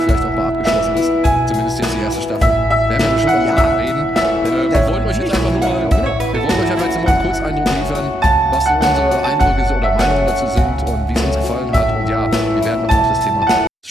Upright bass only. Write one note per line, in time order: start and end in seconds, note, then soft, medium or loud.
0.09 0.92 E1 medium
1.25 2.09 B1 medium
2.42 3.25 A1 medium
3.58 4.42 E1 medium
4.75 5.17 A1 medium
5.33 5.83 B1 medium
5.91 6.41 A1 medium
6.50 7.00 G#1 medium
7.08 7.91 F#1 medium
8.24 9.08 C#2 medium
9.40 10.24 F#1 medium
10.57 11.41 C#2 medium
11.74 12.57 A1 medium
12.91 13.67 E1 medium